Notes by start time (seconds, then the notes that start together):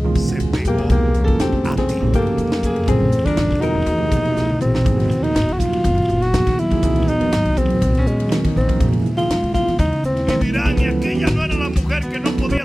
Already playing: C#2 G#3 F4
0.04 A#2 D#3 G#3 C#4 F4
0.15 kick, hi-hat pedal, ride
0.28 muted upright bass stroke, ride
0.40 C#2, hi-hat pedal, ride
0.53 snare
0.65 B1 A#3 C#4 F4 G4, kick, hi-hat pedal, ride
0.78 C#2, ride
0.89 C2 C3 F3 A#3 D#4 G4, kick, hi-hat pedal, ride
1.14 hi-hat pedal, ride
1.27 C3 F3 A#3 D#4 F4, kick, ride
1.39 D#2 C4 G4, snare, hi-hat pedal, ride
1.52 kick
1.63 C2 C3 F3 A#3 D#4 F4, hi-hat pedal, ride
1.77 C4 G#4, kick, snare, ride
1.89 A#4, hi-hat pedal, ride
2.00 A#1 C3 F3 A#3 D#4 G4
2.14 G2 A#3 G4, kick, hi-hat pedal, ride
2.27 ride
2.37 F2, hi-hat pedal, ride
2.52 snare
2.62 D#4 G4, kick, hi-hat pedal, ride
2.76 ride
2.86 A#1 D3 G3 C4 F4 G#4 A#4, kick, hi-hat pedal, ride
3.00 A#1
3.12 hi-hat pedal, ride
3.24 D3 G3 C4 D4 F4 G#4 A#4, muted upright bass stroke, kick, ride
3.36 G#1, snare, hi-hat pedal, ride
3.51 kick
3.61 D3 G3 C4 D#4 F4 G#4 A#4, muted upright bass stroke, hi-hat pedal, ride
3.75 F2
3.86 D#2, hi-hat pedal, ride
3.97 C3 F3 A#3 D#4 G4
4.12 kick, hi-hat pedal, ride
4.24 muted upright bass stroke, ride
4.36 C2, snare, hi-hat pedal
4.50 mid tom
4.59 A#1 C4 D#4 F4, hi-hat pedal, mid tom
4.75 snare
4.84 G#1 C3 F3 A#3 D#4 G#4, kick, hi-hat pedal, ride
5.00 snare, ride
5.11 hi-hat pedal
5.22 C3 F3 A#3 D#4 A#4, ride
5.35 G#1, snare, hi-hat pedal, ride
5.48 F#1 F#4, ride
5.52 F#4
5.59 C3 F3 A#3 D#4 F4 F#4, kick, hi-hat pedal
5.73 muted upright bass stroke, ride
5.84 F#1, kick, hi-hat pedal, ride
5.98 ride
6.09 F#1, hi-hat pedal
6.22 D#4 F#4 A#4, snare, ride
6.33 F2 C3 F3 A#3 D#4 G#4, snare, hi-hat pedal, ride
6.47 D#2, kick, snare, ride
6.58 E4, hi-hat pedal
6.71 C3 F3 A#3 D#4 G#4, muted upright bass stroke, kick, ride
6.83 C2 E3 A#3 C4 D#4 G#4, kick, hi-hat pedal, ride
6.96 ride
7.08 D#4, hi-hat pedal
7.20 E3 A#3 C4 D#4 A#4, muted upright bass stroke, ride
7.32 G#1, snare, hi-hat pedal, ride
7.45 C2 D#4 A#4, ride
7.57 E3 A#3 C4 D#4 G#4, kick, hi-hat pedal
7.70 ride
7.81 C2 F#4, kick, hi-hat pedal, ride
7.95 ride
8.06 G#3, hi-hat pedal
8.19 D#4 F#4, ride
8.30 E3 A#3 C4 D#4 A#4, snare, hi-hat pedal, ride
8.45 kick, ride
8.56 A#1 C4, hi-hat pedal
8.68 E3 A#3 C4 D#4 A#4, kick, ride
8.79 F2 C3 F3 A#3 D#4 G#4, kick, hi-hat pedal, ride
8.93 ride
9.05 hi-hat pedal
9.17 C3 F3 A#3 D#4 F4 G#4, ride
9.28 F2 D#4 G#4, snare, hi-hat pedal, ride
9.41 D#2 D#4 G#4, ride
9.52 C3 F3 A#3 D#4 F4, kick, hi-hat pedal
9.68 muted upright bass stroke, snare, ride
9.79 D#2 D#4, kick, hi-hat pedal, ride
9.93 ride
10.04 D#2 C4, hi-hat pedal
10.15 D#4 G#4, snare, ride
10.27 C3 D#3 F3 A#3 C4 D#4 A#4, snare, hi-hat pedal, ride
10.41 C2, kick, ride
10.53 B3, hi-hat pedal
10.65 C3 F3 A#3 D#4 G#4, muted upright bass stroke, kick, ride
10.75 C#2 F3 B3 C#4 E4 A4, kick, hi-hat pedal, ride
10.91 ride
11.02 hi-hat pedal
11.15 F3 B3 C#4 E4 G4, muted upright bass stroke, ride
11.26 A1 E4, snare, hi-hat pedal, ride
11.39 C#2 E4 A4, ride
11.50 F3 B3 C#4 E4 A4, kick, hi-hat pedal
11.65 ride
11.75 C#2, kick, hi-hat pedal, ride
11.89 ride
12.01 hi-hat pedal
12.13 E4 A4, ride
12.24 F3 B3 C#4 E4 A4, snare, hi-hat pedal, ride
12.38 kick, snare, ride
12.49 B1 C#4, hi-hat pedal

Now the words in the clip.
se pegó a ti. Aquella no era la mujer que no podía